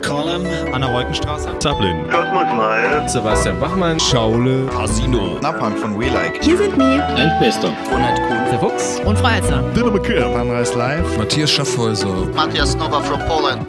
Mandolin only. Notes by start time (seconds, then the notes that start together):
Already playing: G5
0.45 E5
0.66 F#5
0.87 G5
1.71 A5
2.13 G5
2.92 F#5
3.30 E5
4.11 D5
4.89 C5
5.64 C5
6.03 E5
6.08 F#5
6.15 E5
6.79 E5
6.98 F#5
7.18 G5
7.92 A5
8.31 G5
8.69 F#5
9.44 D#5
10.21 F#5
10.80 E5
13.00 E5 F#5
13.11 E5 G5
13.20 D#5 F#5
13.31 E5